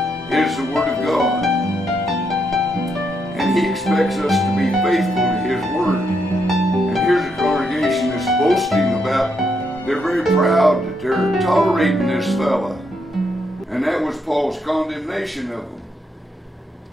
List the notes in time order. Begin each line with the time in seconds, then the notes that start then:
Already playing: E3 B3 D4 E4 G4 D5 G5
0.31 B3 D4 G4 G5
0.75 B2 E5
0.96 B3 D4 G4
1.20 F#5
1.40 F3 B3 D4 G5
1.62 G2 F4 B4
1.87 F5
2.08 F3 B3 D4 A5
2.30 G5
2.52 D3 G5
2.74 F3 B3 D4
2.95 D5
3.38 C3 G3 A3 E4 C5 A5
3.42 E4
3.84 G3 A3 E4 G5
4.28 G2 G3 A3 E4 G5
4.74 F#5
4.95 F#3 A3 D#4
5.16 B2 D#4 B4 F#5
5.63 A5
5.84 F#3 A3 D#4
6.08 F#2
6.30 F#3 A3 D#4
6.49 A5
6.73 B3 D4 G4
6.94 E3 E4 D5 G5
7.38 B3 D4 G4 G5
7.82 B2 B3 D4 G4 E5
8.27 F#5
8.50 G5
8.70 A2 G3 C4 E4 A4 E5
9.38 A3 C4 F#4 F#5
9.59 D3 D4 C5 F#5
10.26 F#3 C#4 E4 A4
10.49 D3
11.12 F#3 C#4 G4
11.16 E4
11.33 A2 F#4
11.56 E4
11.77 F#3 D4
11.81 C#4 E4
12.00 C#4
12.24 C#3 G3 B3 E4
12.91 A#3 E4
13.13 F#3
13.58 A#3 E4 G4